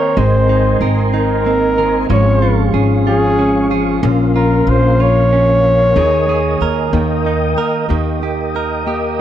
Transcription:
Already playing: steel-string acoustic guitar D#3 A#3 C4, clean electric guitar D#3 C4 D#4 A#4, tonewheel organ A#4 D#5 G5 C6, flugelhorn C#5
0.17 upright bass G#1, steel-string acoustic guitar D#3 C4, clean electric guitar G#3, flugelhorn C5, tonewheel organ D#5 G#5
0.49 steel-string acoustic guitar D#3, clean electric guitar D#4
0.81 upright bass G#1, steel-string acoustic guitar C4, clean electric guitar A#4
1.13 steel-string acoustic guitar D#3, clean electric guitar D#4, flugelhorn A#4
1.46 steel-string acoustic guitar A#3, clean electric guitar C4
1.78 steel-string acoustic guitar D#3, clean electric guitar A#4
2.10 upright bass G#1, steel-string acoustic guitar F3 C#4, clean electric guitar G#3, tonewheel organ C#4 G#4 F5 C#6, flugelhorn C#5
2.42 steel-string acoustic guitar F3, clean electric guitar F4
2.74 upright bass G#1, steel-string acoustic guitar C#4, clean electric guitar G#4
3.07 steel-string acoustic guitar F3, clean electric guitar F4, flugelhorn G#4
3.39 steel-string acoustic guitar G#3, clean electric guitar C#4
3.71 steel-string acoustic guitar F3, clean electric guitar G#4
4.03 upright bass A#1, clean electric guitar A#2, steel-string acoustic guitar F3 C#4, tonewheel organ A#4 F5 C6
4.36 steel-string acoustic guitar F3, clean electric guitar F4, flugelhorn A#4
4.67 upright bass A#1, steel-string acoustic guitar C#4, flugelhorn C5
5.00 steel-string acoustic guitar F3, clean electric guitar F4, flugelhorn C#5
5.33 clean electric guitar C#4
5.64 steel-string acoustic guitar F3
5.96 upright bass D#2, clean electric guitar D#3, steel-string acoustic guitar A#3 G#4, tonewheel organ D#5 G#5 D#6
6.28 steel-string acoustic guitar A#3, clean electric guitar G#4
6.61 upright bass D#2, steel-string acoustic guitar G#4, clean electric guitar A#4
6.93 upright bass D#2, clean electric guitar D#3, steel-string acoustic guitar A#3, tonewheel organ D#5 G5
7.25 steel-string acoustic guitar D#4, clean electric guitar D#4
7.57 steel-string acoustic guitar A#3, clean electric guitar A#4
7.89 upright bass D#2, clean electric guitar D#3, steel-string acoustic guitar A#3 G4, tonewheel organ A#4 D#5 G5 D#6
8.22 steel-string acoustic guitar A#3, clean electric guitar G4
8.55 steel-string acoustic guitar D#4, clean electric guitar A#4
8.86 steel-string acoustic guitar A#3, clean electric guitar G4

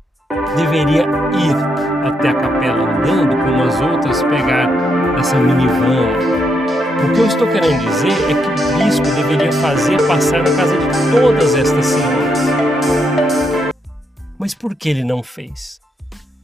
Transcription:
0.30 analog synth pad D3 B3 G4 D5, supersaw synth D4 G4 B4
0.54 open hi-hat
0.66 supersaw synth D4 G4 D5
1.01 open hi-hat
1.13 supersaw synth D4 G4 B4
1.48 supersaw synth D4 G4 E5, open hi-hat
1.84 supersaw synth D4 G4 E5
1.96 open hi-hat
2.19 analog synth pad E3 C4 D5, supersaw synth C4 D4 E4 G4 D5
2.43 open hi-hat
2.55 supersaw synth C4 D4 E4 G4 E5
2.90 open hi-hat
3.02 supersaw synth C4 D4 E4 G4 D5
3.37 supersaw synth C4 D4 E4 G4 G5, open hi-hat
3.73 supersaw synth C4 D4 E4 G4 G5
3.85 open hi-hat
4.08 analog synth pad F3 C4 A4, supersaw synth C4 D4 F4 A4 D5
4.32 open hi-hat
4.44 supersaw synth C4 D4 F4 A4 F5
4.79 open hi-hat
4.91 supersaw synth C4 D4 F4 A4 D5
5.26 supersaw synth C4 D4 F4 A4 G5, open hi-hat
5.62 supersaw synth C4 D4 F4 A4 G5
5.74 open hi-hat
5.97 analog synth pad E3 C5, supersaw synth E4 A4 C5
6.21 open hi-hat
6.33 supersaw synth E4 A4 D5
6.68 open hi-hat
6.80 supersaw synth E4 A4 C5
7.15 supersaw synth E4 A4 E5, open hi-hat
7.51 supersaw synth E4 A4 E5
7.63 open hi-hat
7.86 analog synth pad D3 B3 G4 B4, supersaw synth D4 G4 B4
8.10 open hi-hat
8.22 supersaw synth D4 G4 D5
8.57 open hi-hat
8.69 supersaw synth D4 G4 B4
8.81 synth pluck E5
9.04 supersaw synth D4 G4 E5, open hi-hat
9.40 supersaw synth D4 G4 E5, synth pluck D5
9.52 open hi-hat
9.75 analog synth pad C4 E4, supersaw synth C4 D4 E4 G4 D5
9.99 synth pluck A4, open hi-hat
10.11 supersaw synth C4 D4 E4 G4 E5
10.46 synth pluck A4, open hi-hat
10.58 supersaw synth C4 D4 E4 G4 D5
10.93 supersaw synth C4 D4 E4 G4 G5, open hi-hat
11.17 synth pluck A4
11.29 supersaw synth C4 D4 E4 G4 G5
11.41 synth pluck A4, open hi-hat
11.64 supersaw synth C4 D4 F4 A4 D5, analog synth pad F4 A4
11.88 open hi-hat
12.00 supersaw synth C4 D4 F4 A4 F5
12.35 open hi-hat
12.47 supersaw synth C4 D4 F4 A4 D5
12.59 synth pluck E5
12.82 supersaw synth C4 D4 F4 A4 G5, open hi-hat
13.18 supersaw synth C4 D4 F4 A4 G5, synth pluck D5
13.29 open hi-hat
13.53 analog synth pad C3 A3 E4, supersaw synth E4 A4 C5

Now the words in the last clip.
deveria ir até a capela andando, como as outras, pegar essa minivan lá. O que eu estou querendo dizer é que o bispo deveria fazer passar na casa de todas estas senhoras. Mas por que ele não fez?